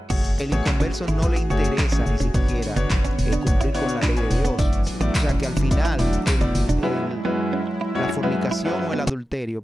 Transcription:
0.10 F#1 A3 F#4 G#4 C#5, kick, closed hi-hat, crash, shaker
0.24 closed hi-hat, shaker
0.38 muted clean electric guitar stroke, shaker
0.52 A1 A3 B3 F#4 G#4 C#5, closed hi-hat, shaker
0.66 kick, snare, clap, closed hi-hat, shaker
0.80 F#1 C#4, closed hi-hat, shaker
0.94 muted clean electric guitar stroke, shaker
1.08 G#1 E4, closed hi-hat, shaker
1.22 A3 F#4 G#4 B4, muted clean electric guitar stroke, kick, closed hi-hat, shaker
1.36 F#4, closed hi-hat, shaker
1.50 F#1 A3 F#4 G#4 C#5, shaker
1.64 closed hi-hat, shaker
1.78 kick, snare, clap, closed hi-hat, shaker
1.92 G#1 A3 C#4 F#4 G#4 C#5, closed hi-hat, shaker
2.06 F#1, muted clean electric guitar stroke, shaker
2.20 E1 C#4, closed hi-hat, shaker
2.34 F#1 D3 B3 D4 F#4 C#5, kick, closed hi-hat, shaker
2.48 closed hi-hat, shaker
2.62 muted clean electric guitar stroke, open hi-hat, shaker
2.76 F#1 B3 D4 F#4 C#5, closed hi-hat, shaker
2.90 F#1, kick, snare, clap, closed hi-hat, shaker
3.05 C#4, closed hi-hat, shaker
3.19 E1, muted clean electric guitar stroke, open hi-hat, shaker
3.32 D4, closed hi-hat, shaker
3.46 F#1 B3 D4 F#4 C#5, muted clean electric guitar stroke, kick, closed hi-hat, shaker
3.61 E4, closed hi-hat, shaker
3.75 B3 D4 E4 F#4 C#5, open hi-hat, shaker
3.89 closed hi-hat, shaker
4.02 D4 B5, kick, snare, clap, closed hi-hat, shaker
4.17 B3 D4 F#4 C#5 G#5, closed hi-hat, shaker
4.31 E1 F#5, muted clean electric guitar stroke, open hi-hat, shaker
4.45 B3, closed hi-hat, shaker
4.59 F#1 E3 F#3 A3 D4 E4 F#4 D5, kick, closed hi-hat, tambourine, shaker
4.73 closed hi-hat, shaker
4.87 muted clean electric guitar stroke, open hi-hat, tambourine, shaker
5.01 A1 A3 B3 E4 F#4 D5, closed hi-hat, shaker
5.15 kick, snare, clap, closed hi-hat, tambourine, shaker
5.29 E1 C#4, closed hi-hat, shaker
5.43 muted clean electric guitar stroke, open hi-hat, tambourine, shaker
5.57 F#1 D4, closed hi-hat, shaker
5.71 A3 E4 F#4 D5, muted clean electric guitar stroke, kick, closed hi-hat, shaker
5.85 E4, closed hi-hat, shaker
5.99 E1 A3 E4 F#4 D5, open hi-hat, tambourine, shaker
6.13 closed hi-hat, shaker
6.27 kick, snare, clap, closed hi-hat, tambourine, shaker
6.41 F#1 A3 D4 E4 F#4 D5, closed hi-hat, shaker
6.55 F#1, muted clean electric guitar stroke, open hi-hat, tambourine, shaker
6.69 E1 D4, closed hi-hat, shaker
6.83 F#2 G#3 E4 F#4 B4
7.11 muted clean electric guitar stroke
7.25 F#2 G#3 B3 E4 F#4 B4
7.53 C#4
7.67 muted clean electric guitar stroke
7.81 E4
7.95 F#2 G#3 E4 F#4 C#5, muted clean electric guitar stroke
8.09 F#4
8.23 F#2 G#3 E4 F#4 B4
8.51 E4
8.65 F#2 G#3 E4 F#4 B4
8.79 muted clean electric guitar stroke
8.93 B3

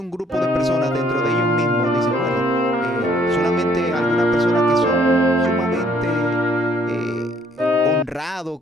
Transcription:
0.29 C3 C4 D#4 D#5
0.91 F4 F5
1.19 A#2 A#3 D4
1.23 A#2
1.84 D4 D5
2.10 C3 A#3 C4 E4 C5
2.14 A#3 C4
2.72 A#3 A#4
3.00 F2 A3 C4 F4 A4
3.92 A#2 A#3 D4 F4 A#4
4.54 D4 D5
4.82 F2 A3 C4 F4 C5
4.86 C4
5.45 A3 A4
5.73 A#2 A#3 D4 F4 A#4
7.58 C3 C4 D#4 D#5

